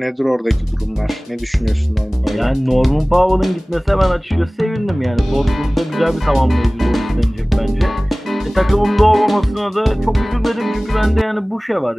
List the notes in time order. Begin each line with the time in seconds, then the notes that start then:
0.50 E1, kick, closed hi-hat
0.67 closed hi-hat
0.80 closed hi-hat
0.96 G#1, closed hi-hat
1.09 snare
1.25 closed hi-hat
1.38 G1, closed hi-hat
1.54 G1, kick, closed hi-hat
1.67 D2, kick, closed hi-hat
1.83 closed hi-hat
1.97 kick, closed hi-hat
2.12 B1, closed hi-hat
2.26 G1, snare
2.41 G1, closed hi-hat
2.55 closed hi-hat
2.70 D#1, closed hi-hat
2.84 E1, kick, closed hi-hat
3.00 closed hi-hat
3.14 closed hi-hat
3.29 G1, closed hi-hat
3.43 snare
3.58 closed hi-hat
3.72 G#1, closed hi-hat
3.88 G#1, kick, closed hi-hat
4.01 E1, kick, snare
4.30 E2, high tom
4.60 mid tom
4.76 mid tom
4.89 floor tom
5.04 floor tom
5.18 E1 G#3 B3 D4 G4, kick, crash
5.34 closed hi-hat
5.47 G#3 D4 G4 B4, kick, closed hi-hat
5.63 G#1, closed hi-hat
5.77 snare
5.92 G#3 B3 D4 G4 B4, closed hi-hat
6.06 G1, open hi-hat
6.21 G1 G#3 D4 G4 B4, closed hi-hat
6.35 D2 G#3 B3 D4 G4, closed hi-hat
6.50 G#3 D4 G4 B4, closed hi-hat
6.64 kick, closed hi-hat
6.79 B1 G#3 B3 D4 E4 G4 B4, snare, closed hi-hat
6.93 G1 G#3 D4 G4 B4, snare
7.09 G1, closed hi-hat
7.22 kick, closed hi-hat
7.37 D#1, closed hi-hat
7.52 E1 G#3 B3 D4 G4, kick, closed hi-hat
7.67 closed hi-hat
7.81 G#3 D4 G4 C#5, kick, closed hi-hat
7.97 G1, closed hi-hat
8.11 snare
8.25 G#3 B3 D4 G4 B4, closed hi-hat
8.40 G#1, open hi-hat
8.55 G#1 G#3 D4 G4 C#5, closed hi-hat
8.68 E1 G#3 B3 D4 G4, kick, closed hi-hat
8.85 G#3 D4 G4 B4, closed hi-hat
8.99 E2, kick, closed hi-hat
9.12 G#3 B3 D4 G4 B4, snare, closed hi-hat
9.28 snare
9.43 kick, closed hi-hat
9.57 closed hi-hat
9.72 closed hi-hat
9.85 E1 G#3 B3 D4 G4, kick, closed hi-hat
10.02 closed hi-hat
10.15 G#3 D4 G4 B4, kick, closed hi-hat
10.31 G#1, closed hi-hat
10.45 snare
10.59 G#3 B3 D4 G4 G#4 B4, closed hi-hat
10.74 G1, open hi-hat
10.89 G1 G#3 D4 G4 B4, closed hi-hat
11.02 D2 G#3 B3 D4 G4, closed hi-hat
11.18 B4